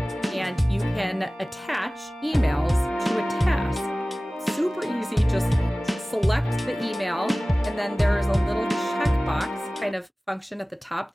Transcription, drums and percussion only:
0, 0, Header, 1, 2, 480
1, 0, Start_track
1, 0, Tempo, 705882
1, 1597, Time_signature, 4, 2, 24, 8
1, 6743, End_track
2, 0, Start_track
2, 0, Title_t, "Drums"
2, 63, Note_on_c, 9, 82, 49
2, 131, Note_off_c, 9, 82, 0
2, 155, Note_on_c, 9, 82, 73
2, 159, Note_on_c, 9, 42, 88
2, 163, Note_on_c, 9, 38, 108
2, 223, Note_off_c, 9, 82, 0
2, 227, Note_off_c, 9, 42, 0
2, 231, Note_off_c, 9, 38, 0
2, 301, Note_on_c, 9, 82, 55
2, 369, Note_off_c, 9, 82, 0
2, 398, Note_on_c, 9, 36, 92
2, 398, Note_on_c, 9, 42, 78
2, 399, Note_on_c, 9, 82, 58
2, 466, Note_off_c, 9, 36, 0
2, 466, Note_off_c, 9, 42, 0
2, 467, Note_off_c, 9, 82, 0
2, 538, Note_on_c, 9, 82, 58
2, 606, Note_off_c, 9, 82, 0
2, 1595, Note_on_c, 9, 36, 110
2, 1596, Note_on_c, 9, 42, 102
2, 1663, Note_off_c, 9, 36, 0
2, 1664, Note_off_c, 9, 42, 0
2, 1831, Note_on_c, 9, 42, 81
2, 1836, Note_on_c, 9, 36, 90
2, 1899, Note_off_c, 9, 42, 0
2, 1904, Note_off_c, 9, 36, 0
2, 2078, Note_on_c, 9, 42, 86
2, 2081, Note_on_c, 9, 38, 109
2, 2146, Note_off_c, 9, 42, 0
2, 2149, Note_off_c, 9, 38, 0
2, 2316, Note_on_c, 9, 42, 78
2, 2317, Note_on_c, 9, 36, 94
2, 2384, Note_off_c, 9, 42, 0
2, 2385, Note_off_c, 9, 36, 0
2, 2558, Note_on_c, 9, 42, 99
2, 2626, Note_off_c, 9, 42, 0
2, 2795, Note_on_c, 9, 42, 74
2, 2863, Note_off_c, 9, 42, 0
2, 3037, Note_on_c, 9, 42, 110
2, 3044, Note_on_c, 9, 38, 121
2, 3105, Note_off_c, 9, 42, 0
2, 3112, Note_off_c, 9, 38, 0
2, 3277, Note_on_c, 9, 42, 73
2, 3345, Note_off_c, 9, 42, 0
2, 3516, Note_on_c, 9, 36, 116
2, 3516, Note_on_c, 9, 42, 105
2, 3584, Note_off_c, 9, 36, 0
2, 3584, Note_off_c, 9, 42, 0
2, 3751, Note_on_c, 9, 42, 76
2, 3757, Note_on_c, 9, 36, 90
2, 3819, Note_off_c, 9, 42, 0
2, 3825, Note_off_c, 9, 36, 0
2, 3999, Note_on_c, 9, 42, 86
2, 4003, Note_on_c, 9, 38, 110
2, 4067, Note_off_c, 9, 42, 0
2, 4071, Note_off_c, 9, 38, 0
2, 4237, Note_on_c, 9, 42, 79
2, 4238, Note_on_c, 9, 36, 95
2, 4305, Note_off_c, 9, 42, 0
2, 4306, Note_off_c, 9, 36, 0
2, 4478, Note_on_c, 9, 42, 101
2, 4546, Note_off_c, 9, 42, 0
2, 4624, Note_on_c, 9, 38, 33
2, 4692, Note_off_c, 9, 38, 0
2, 4716, Note_on_c, 9, 42, 73
2, 4784, Note_off_c, 9, 42, 0
2, 4957, Note_on_c, 9, 42, 109
2, 4964, Note_on_c, 9, 38, 121
2, 5025, Note_off_c, 9, 42, 0
2, 5032, Note_off_c, 9, 38, 0
2, 5097, Note_on_c, 9, 36, 96
2, 5165, Note_off_c, 9, 36, 0
2, 5197, Note_on_c, 9, 42, 70
2, 5265, Note_off_c, 9, 42, 0
2, 5436, Note_on_c, 9, 36, 111
2, 5436, Note_on_c, 9, 42, 101
2, 5504, Note_off_c, 9, 36, 0
2, 5504, Note_off_c, 9, 42, 0
2, 5671, Note_on_c, 9, 42, 78
2, 5677, Note_on_c, 9, 36, 91
2, 5739, Note_off_c, 9, 42, 0
2, 5745, Note_off_c, 9, 36, 0
2, 5918, Note_on_c, 9, 42, 88
2, 5921, Note_on_c, 9, 38, 111
2, 5986, Note_off_c, 9, 42, 0
2, 5989, Note_off_c, 9, 38, 0
2, 6157, Note_on_c, 9, 42, 79
2, 6158, Note_on_c, 9, 36, 94
2, 6225, Note_off_c, 9, 42, 0
2, 6226, Note_off_c, 9, 36, 0
2, 6397, Note_on_c, 9, 42, 99
2, 6465, Note_off_c, 9, 42, 0
2, 6637, Note_on_c, 9, 42, 73
2, 6705, Note_off_c, 9, 42, 0
2, 6743, End_track
0, 0, End_of_file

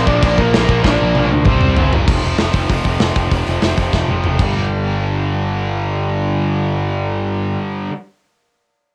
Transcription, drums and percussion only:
0, 0, Header, 1, 2, 480
1, 0, Start_track
1, 0, Key_signature, -2, "minor"
1, 0, Tempo, 309598
1, 1324, Time_signature, 4, 2, 24, 8
1, 13870, End_track
2, 0, Start_track
2, 0, Title_t, "Drums"
2, 107, Note_on_c, 9, 36, 93
2, 262, Note_off_c, 9, 36, 0
2, 349, Note_on_c, 9, 36, 117
2, 350, Note_on_c, 9, 49, 72
2, 504, Note_off_c, 9, 36, 0
2, 505, Note_off_c, 9, 49, 0
2, 587, Note_on_c, 9, 36, 90
2, 742, Note_off_c, 9, 36, 0
2, 831, Note_on_c, 9, 49, 69
2, 836, Note_on_c, 9, 38, 115
2, 986, Note_off_c, 9, 49, 0
2, 991, Note_off_c, 9, 38, 0
2, 1066, Note_on_c, 9, 36, 93
2, 1221, Note_off_c, 9, 36, 0
2, 1305, Note_on_c, 9, 36, 104
2, 1314, Note_on_c, 9, 38, 70
2, 1460, Note_off_c, 9, 36, 0
2, 1469, Note_off_c, 9, 38, 0
2, 1783, Note_on_c, 9, 48, 80
2, 1938, Note_off_c, 9, 48, 0
2, 2245, Note_on_c, 9, 47, 93
2, 2254, Note_on_c, 9, 36, 112
2, 2400, Note_off_c, 9, 47, 0
2, 2409, Note_off_c, 9, 36, 0
2, 2490, Note_on_c, 9, 45, 87
2, 2645, Note_off_c, 9, 45, 0
2, 2735, Note_on_c, 9, 43, 111
2, 2890, Note_off_c, 9, 43, 0
2, 2986, Note_on_c, 9, 43, 100
2, 3141, Note_off_c, 9, 43, 0
2, 3220, Note_on_c, 9, 36, 104
2, 3225, Note_on_c, 9, 57, 113
2, 3375, Note_off_c, 9, 36, 0
2, 3380, Note_off_c, 9, 57, 0
2, 3465, Note_on_c, 9, 46, 50
2, 3620, Note_off_c, 9, 46, 0
2, 3694, Note_on_c, 9, 46, 71
2, 3698, Note_on_c, 9, 38, 112
2, 3849, Note_off_c, 9, 46, 0
2, 3853, Note_off_c, 9, 38, 0
2, 3927, Note_on_c, 9, 46, 60
2, 3937, Note_on_c, 9, 36, 85
2, 4082, Note_off_c, 9, 46, 0
2, 4092, Note_off_c, 9, 36, 0
2, 4177, Note_on_c, 9, 46, 81
2, 4180, Note_on_c, 9, 36, 95
2, 4332, Note_off_c, 9, 46, 0
2, 4335, Note_off_c, 9, 36, 0
2, 4405, Note_on_c, 9, 46, 55
2, 4418, Note_on_c, 9, 36, 81
2, 4560, Note_off_c, 9, 46, 0
2, 4573, Note_off_c, 9, 36, 0
2, 4648, Note_on_c, 9, 46, 77
2, 4653, Note_on_c, 9, 38, 111
2, 4803, Note_off_c, 9, 46, 0
2, 4808, Note_off_c, 9, 38, 0
2, 4891, Note_on_c, 9, 46, 59
2, 4898, Note_on_c, 9, 36, 91
2, 5046, Note_off_c, 9, 46, 0
2, 5053, Note_off_c, 9, 36, 0
2, 5138, Note_on_c, 9, 36, 89
2, 5139, Note_on_c, 9, 46, 76
2, 5293, Note_off_c, 9, 36, 0
2, 5294, Note_off_c, 9, 46, 0
2, 5373, Note_on_c, 9, 46, 57
2, 5528, Note_off_c, 9, 46, 0
2, 5612, Note_on_c, 9, 46, 79
2, 5616, Note_on_c, 9, 38, 104
2, 5767, Note_off_c, 9, 46, 0
2, 5771, Note_off_c, 9, 38, 0
2, 5849, Note_on_c, 9, 46, 59
2, 5855, Note_on_c, 9, 36, 82
2, 6004, Note_off_c, 9, 46, 0
2, 6010, Note_off_c, 9, 36, 0
2, 6092, Note_on_c, 9, 38, 62
2, 6095, Note_on_c, 9, 36, 90
2, 6247, Note_off_c, 9, 38, 0
2, 6250, Note_off_c, 9, 36, 0
2, 6329, Note_on_c, 9, 48, 58
2, 6484, Note_off_c, 9, 48, 0
2, 6570, Note_on_c, 9, 45, 89
2, 6725, Note_off_c, 9, 45, 0
2, 6808, Note_on_c, 9, 57, 83
2, 6812, Note_on_c, 9, 36, 96
2, 6963, Note_off_c, 9, 57, 0
2, 6967, Note_off_c, 9, 36, 0
2, 13870, End_track
0, 0, End_of_file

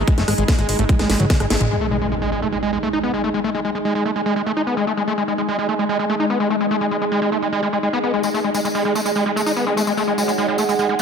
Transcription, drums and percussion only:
0, 0, Header, 1, 2, 480
1, 0, Start_track
1, 0, Tempo, 408163
1, 88, Time_signature, 4, 2, 24, 8
1, 12952, End_track
2, 0, Start_track
2, 0, Title_t, "Drums"
2, 89, Note_on_c, 9, 36, 112
2, 89, Note_on_c, 9, 42, 72
2, 206, Note_off_c, 9, 36, 0
2, 207, Note_off_c, 9, 42, 0
2, 209, Note_on_c, 9, 38, 38
2, 209, Note_on_c, 9, 42, 42
2, 327, Note_off_c, 9, 38, 0
2, 327, Note_off_c, 9, 42, 0
2, 329, Note_on_c, 9, 37, 77
2, 329, Note_on_c, 9, 46, 103
2, 446, Note_off_c, 9, 37, 0
2, 446, Note_off_c, 9, 46, 0
2, 449, Note_on_c, 9, 42, 43
2, 566, Note_off_c, 9, 42, 0
2, 569, Note_on_c, 9, 36, 117
2, 569, Note_on_c, 9, 38, 123
2, 569, Note_on_c, 9, 42, 70
2, 686, Note_off_c, 9, 36, 0
2, 687, Note_off_c, 9, 38, 0
2, 687, Note_off_c, 9, 42, 0
2, 689, Note_on_c, 9, 37, 40
2, 689, Note_on_c, 9, 42, 42
2, 807, Note_off_c, 9, 37, 0
2, 807, Note_off_c, 9, 42, 0
2, 809, Note_on_c, 9, 46, 91
2, 926, Note_off_c, 9, 46, 0
2, 929, Note_on_c, 9, 42, 42
2, 1046, Note_off_c, 9, 42, 0
2, 1049, Note_on_c, 9, 36, 116
2, 1049, Note_on_c, 9, 42, 71
2, 1049, Note_on_c, 9, 48, 64
2, 1166, Note_off_c, 9, 36, 0
2, 1166, Note_off_c, 9, 42, 0
2, 1166, Note_off_c, 9, 48, 0
2, 1169, Note_on_c, 9, 37, 38
2, 1169, Note_on_c, 9, 38, 56
2, 1169, Note_on_c, 9, 42, 40
2, 1286, Note_off_c, 9, 37, 0
2, 1286, Note_off_c, 9, 38, 0
2, 1286, Note_off_c, 9, 42, 0
2, 1289, Note_on_c, 9, 38, 77
2, 1289, Note_on_c, 9, 46, 108
2, 1406, Note_off_c, 9, 38, 0
2, 1406, Note_off_c, 9, 46, 0
2, 1409, Note_on_c, 9, 42, 43
2, 1409, Note_on_c, 9, 47, 68
2, 1526, Note_off_c, 9, 42, 0
2, 1526, Note_off_c, 9, 47, 0
2, 1529, Note_on_c, 9, 36, 118
2, 1529, Note_on_c, 9, 38, 117
2, 1529, Note_on_c, 9, 42, 69
2, 1529, Note_on_c, 9, 47, 86
2, 1646, Note_off_c, 9, 36, 0
2, 1646, Note_off_c, 9, 38, 0
2, 1646, Note_off_c, 9, 42, 0
2, 1646, Note_off_c, 9, 47, 0
2, 1649, Note_on_c, 9, 37, 79
2, 1649, Note_on_c, 9, 42, 42
2, 1766, Note_off_c, 9, 37, 0
2, 1766, Note_off_c, 9, 42, 0
2, 1769, Note_on_c, 9, 38, 99
2, 1769, Note_on_c, 9, 46, 89
2, 1886, Note_off_c, 9, 38, 0
2, 1886, Note_off_c, 9, 46, 0
2, 1889, Note_on_c, 9, 42, 42
2, 1889, Note_on_c, 9, 45, 91
2, 2006, Note_off_c, 9, 42, 0
2, 2006, Note_off_c, 9, 45, 0
2, 9682, Note_on_c, 9, 54, 65
2, 9800, Note_off_c, 9, 54, 0
2, 9815, Note_on_c, 9, 54, 35
2, 9932, Note_off_c, 9, 54, 0
2, 10048, Note_on_c, 9, 54, 78
2, 10166, Note_off_c, 9, 54, 0
2, 10173, Note_on_c, 9, 54, 58
2, 10291, Note_off_c, 9, 54, 0
2, 10291, Note_on_c, 9, 54, 37
2, 10408, Note_off_c, 9, 54, 0
2, 10530, Note_on_c, 9, 54, 72
2, 10648, Note_off_c, 9, 54, 0
2, 10651, Note_on_c, 9, 54, 67
2, 10763, Note_off_c, 9, 54, 0
2, 10763, Note_on_c, 9, 54, 37
2, 10881, Note_off_c, 9, 54, 0
2, 11019, Note_on_c, 9, 54, 73
2, 11130, Note_off_c, 9, 54, 0
2, 11130, Note_on_c, 9, 54, 69
2, 11248, Note_off_c, 9, 54, 0
2, 11249, Note_on_c, 9, 54, 39
2, 11367, Note_off_c, 9, 54, 0
2, 11493, Note_on_c, 9, 54, 82
2, 11608, Note_off_c, 9, 54, 0
2, 11608, Note_on_c, 9, 54, 59
2, 11725, Note_off_c, 9, 54, 0
2, 11729, Note_on_c, 9, 54, 40
2, 11846, Note_off_c, 9, 54, 0
2, 11971, Note_on_c, 9, 54, 78
2, 12089, Note_off_c, 9, 54, 0
2, 12098, Note_on_c, 9, 54, 65
2, 12203, Note_off_c, 9, 54, 0
2, 12203, Note_on_c, 9, 54, 38
2, 12321, Note_off_c, 9, 54, 0
2, 12443, Note_on_c, 9, 54, 75
2, 12561, Note_off_c, 9, 54, 0
2, 12572, Note_on_c, 9, 54, 60
2, 12688, Note_off_c, 9, 54, 0
2, 12688, Note_on_c, 9, 54, 36
2, 12806, Note_off_c, 9, 54, 0
2, 12952, End_track
0, 0, End_of_file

